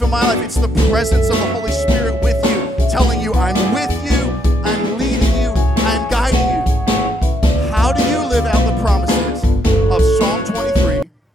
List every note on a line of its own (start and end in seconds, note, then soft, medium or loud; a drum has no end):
0.00 0.41 F#1 medium
0.00 0.52 B3 medium
0.00 0.18 B3 medium
0.00 0.18 D4 medium
0.00 0.18 F#4 medium
0.00 0.52 A4 medium
0.00 0.18 A4 medium
0.00 0.52 D5 medium
0.00 kick medium
0.00 closed hi-hat medium
0.21 0.49 B3 loud
0.21 0.49 D4 loud
0.21 0.39 F#4 medium
0.21 0.49 F#4 loud
0.21 0.40 A4 medium
0.21 0.49 A4 loud
0.21 0.40 D5 medium
0.21 snare loud
0.21 closed hi-hat medium
0.21 tambourine medium
0.56 0.72 D#2 medium
0.56 0.73 B3 medium
0.56 0.73 D4 medium
0.56 0.73 F#4 medium
0.56 0.73 A4 loud
0.56 kick medium
0.56 closed hi-hat medium
0.77 1.03 D2 loud
0.77 2.74 C#4 medium
0.77 1.04 C#4 medium
0.77 1.04 D4 medium
0.77 1.04 F#4 medium
0.77 2.74 A4 medium
0.77 1.04 A4 medium
0.77 1.29 A4 medium
0.77 2.74 E5 medium
0.77 kick loud
0.77 snare loud
0.77 closed hi-hat medium
0.77 tambourine medium
1.12 1.53 F#2 medium
1.12 1.28 C#4 medium
1.12 1.28 D4 medium
1.12 1.29 F#4 medium
1.12 1.29 A4 medium
1.12 kick medium
1.12 closed hi-hat medium
1.33 1.60 C#4 medium
1.33 1.60 D4 medium
1.33 1.51 F#4 medium
1.33 1.60 F#4 medium
1.33 1.51 A4 medium
1.33 1.60 A4 medium
1.33 1.51 C#5 medium
1.33 snare loud
1.33 closed hi-hat loud
1.33 tambourine medium
1.67 1.83 D2 medium
1.67 1.84 C#4 medium
1.67 1.84 D4 medium
1.67 1.84 F#4 medium
1.67 1.84 G#4 medium
1.67 2.74 C#5 medium
1.67 snare soft
1.67 closed hi-hat medium
1.88 2.14 C#2 loud
1.88 2.16 C#4 medium
1.88 2.15 D4 medium
1.88 2.15 F#4 medium
1.88 2.16 A4 medium
1.88 kick medium
1.88 snare loud
1.88 closed hi-hat medium
1.88 tambourine medium
2.22 2.64 E2 medium
2.22 2.39 C#4 medium
2.22 2.39 D4 medium
2.22 2.39 F#4 medium
2.22 2.39 G#4 medium
2.22 kick medium
2.22 closed hi-hat medium
2.43 2.70 C#4 loud
2.43 2.70 D4 loud
2.43 2.70 F#4 medium
2.43 2.62 F#4 medium
2.43 2.71 A4 loud
2.43 2.62 A4 medium
2.43 2.62 C#5 medium
2.43 snare loud
2.43 closed hi-hat loud
2.43 tambourine medium
2.78 2.94 F2 medium
2.78 2.95 C#4 medium
2.78 2.95 D4 medium
2.78 2.95 F#4 medium
2.78 2.95 G#4 medium
2.78 2.99 E5 medium
2.78 kick medium
2.78 closed hi-hat medium
2.99 3.25 E2 loud
2.99 4.96 B3 medium
2.99 3.27 B3 medium
2.99 3.27 D4 medium
2.99 3.27 E4 medium
2.99 4.96 G#4 medium
2.99 3.27 G#4 loud
2.99 4.96 D5 medium
2.99 3.15 F#5 loud
2.99 kick loud
2.99 snare loud
2.99 closed hi-hat medium
2.99 tambourine medium
3.34 3.75 G#2 medium
3.34 3.50 B3 medium
3.34 3.51 D4 medium
3.34 3.51 E4 medium
3.34 3.50 B4 loud
3.34 3.86 F#5 medium
3.34 kick medium
3.34 closed hi-hat medium
3.55 3.82 B3 medium
3.55 3.82 D4 medium
3.55 3.73 E4 medium
3.55 3.82 E4 medium
3.55 3.82 G#4 medium
3.55 3.73 G#4 medium
3.55 3.73 D5 medium
3.55 snare loud
3.55 closed hi-hat medium
3.55 tambourine medium
3.89 4.05 E2 medium
3.89 4.06 B3 medium
3.89 4.06 D4 medium
3.89 4.06 E4 medium
3.89 4.05 G#4 medium
3.89 closed hi-hat medium
4.10 4.36 B1 medium
4.10 4.37 B3 medium
4.10 4.37 D4 medium
4.10 4.37 E4 medium
4.10 4.37 F#4 medium
4.10 kick medium
4.10 snare loud
4.10 closed hi-hat medium
4.10 tambourine medium
4.44 4.86 E3 medium
4.44 4.61 B3 medium
4.44 4.61 D4 medium
4.44 4.61 E4 medium
4.44 4.61 G#4 medium
4.44 kick medium
4.44 closed hi-hat medium
4.65 4.93 B3 loud
4.65 4.93 D4 loud
4.65 4.92 E4 medium
4.65 4.84 E4 medium
4.65 4.93 G#4 loud
4.65 4.84 G#4 medium
4.65 4.84 D5 loud
4.65 snare medium
4.65 tambourine medium
4.84 snare medium
4.99 5.15 A#1 medium
4.99 5.17 B3 medium
4.99 5.17 D4 medium
4.99 5.17 E4 medium
4.99 5.17 G#4 medium
4.99 snare medium
5.11 snare medium
5.20 5.47 A1 medium
5.20 5.48 A3 medium
5.20 7.18 A3 medium
5.20 5.48 C#4 medium
5.20 5.48 E4 medium
5.20 7.18 G#4 medium
5.20 5.48 G#4 medium
5.20 7.17 C#5 medium
5.20 5.57 E5 medium
5.20 kick medium
5.20 snare loud
5.20 closed hi-hat medium
5.20 tambourine medium
5.56 5.97 C#2 medium
5.56 5.72 A3 medium
5.56 5.72 C#4 medium
5.56 5.72 E4 medium
5.56 5.72 F#4 medium
5.56 6.08 G#5 loud
5.56 kick loud
5.56 closed hi-hat medium
5.76 6.03 A3 medium
5.76 6.03 C#4 medium
5.76 6.03 E4 medium
5.76 5.95 E4 medium
5.76 6.03 G#4 medium
5.76 5.95 G#4 loud
5.76 5.95 C#5 medium
5.76 snare loud
5.76 closed hi-hat medium
5.76 tambourine medium
6.10 6.26 A1 medium
6.10 6.28 A3 medium
6.10 6.28 C#4 medium
6.10 6.27 E4 medium
6.10 6.28 B4 medium
6.10 snare soft
6.10 closed hi-hat medium
6.31 6.57 E1 medium
6.31 6.59 A3 medium
6.31 6.58 C#4 medium
6.31 6.58 E4 medium
6.31 6.59 G#4 medium
6.31 7.25 F#5 loud
6.31 kick medium
6.31 snare loud
6.31 closed hi-hat medium
6.31 tambourine medium
6.65 7.08 G#1 medium
6.65 6.82 A3 medium
6.65 6.82 C#4 medium
6.65 6.83 E4 medium
6.65 6.83 G#4 medium
6.65 kick medium
6.65 closed hi-hat medium
6.87 7.15 A3 medium
6.87 7.15 C#4 medium
6.87 7.05 E4 medium
6.87 7.15 E4 medium
6.87 7.06 G#4 medium
6.87 7.15 G#4 medium
6.87 7.06 C#5 loud
6.87 snare loud
6.87 closed hi-hat medium
6.87 tambourine medium
7.21 7.37 D#2 medium
7.21 7.39 A3 medium
7.21 7.39 C#4 medium
7.21 7.39 E4 medium
7.21 7.39 B4 medium
7.21 7.44 E5 medium
7.21 kick medium
7.21 closed hi-hat medium
7.42 7.68 D2 loud
7.42 9.39 B3 medium
7.42 7.70 B3 medium
7.42 7.70 D4 medium
7.42 7.70 F4 medium
7.42 9.39 A4 medium
7.42 7.70 A4 medium
7.42 9.39 D5 medium
7.42 7.78 D5 medium
7.42 kick loud
7.42 snare loud
7.42 closed hi-hat medium
7.42 tambourine medium
7.77 8.18 F2 medium
7.77 7.94 B3 medium
7.77 7.94 D4 medium
7.77 7.94 F4 medium
7.77 7.94 A4 loud
7.77 9.40 F5 medium
7.77 kick medium
7.77 closed hi-hat medium
7.98 8.25 B3 medium
7.98 8.25 D4 medium
7.98 8.25 F4 medium
7.98 8.16 F4 medium
7.98 8.26 G#4 medium
7.98 8.17 B4 medium
7.98 8.17 D5 medium
7.98 snare loud
7.98 closed hi-hat medium
7.98 tambourine medium
8.32 8.48 D2 medium
8.32 8.49 B3 medium
8.32 8.49 D4 medium
8.32 8.49 F4 medium
8.32 8.49 G#4 medium
8.32 snare soft
8.32 closed hi-hat medium
8.53 8.87 B1 loud
8.53 8.81 B3 medium
8.53 8.81 D4 medium
8.53 8.81 F4 medium
8.53 8.81 B4 medium
8.53 kick medium
8.53 snare loud
8.53 closed hi-hat medium
8.53 tambourine medium
8.87 9.29 D2 medium
8.87 9.05 B3 medium
8.87 9.05 D4 medium
8.87 9.05 F4 medium
8.87 9.05 G#4 medium
8.87 kick medium
8.87 closed hi-hat medium
9.08 9.36 B3 loud
9.08 9.36 D4 loud
9.08 9.36 F4 loud
9.08 9.27 F4 medium
9.08 9.36 G#4 loud
9.08 9.27 B4 medium
9.08 9.28 D5 medium
9.08 snare loud
9.08 closed hi-hat medium
9.08 tambourine loud
9.43 9.59 G1 loud
9.43 9.60 B3 medium
9.43 9.60 D4 medium
9.43 9.60 F4 medium
9.43 9.60 A4 loud
9.43 kick medium
9.43 closed hi-hat medium
9.64 9.90 F#1 loud
9.64 11.03 A3 medium
9.64 9.92 C#4 medium
9.64 9.92 E4 medium
9.64 11.03 F#4 medium
9.64 9.92 F#4 medium
9.64 9.92 A4 loud
9.64 10.17 A4 loud
9.64 11.03 C#5 medium
9.64 kick medium
9.64 snare loud
9.64 closed hi-hat medium
9.64 tambourine medium
9.98 10.40 A1 medium
9.98 10.15 C#4 medium
9.98 10.15 E4 medium
9.98 10.15 F#4 medium
9.98 10.15 A4 medium
9.98 kick medium
9.98 closed hi-hat medium
10.20 10.48 C#4 medium
10.20 10.38 E4 medium
10.20 10.48 E4 medium
10.20 10.48 F#4 medium
10.20 10.38 A4 medium
10.20 10.48 B4 medium
10.20 10.39 C#5 medium
10.20 snare loud
10.20 closed hi-hat medium
10.20 tambourine medium
10.54 10.70 F#1 medium
10.54 10.72 C#4 medium
10.54 10.72 E4 medium
10.54 10.72 F#4 medium
10.54 10.72 A4 medium
10.54 10.78 C#5 loud
10.54 snare soft
10.54 closed hi-hat medium
10.75 11.01 E1 medium
10.75 11.03 C#4 medium
10.75 11.03 E4 medium
10.75 11.03 F#4 medium
10.75 11.03 A4 medium
10.75 kick medium
10.75 snare loud
10.75 closed hi-hat medium
10.75 tambourine medium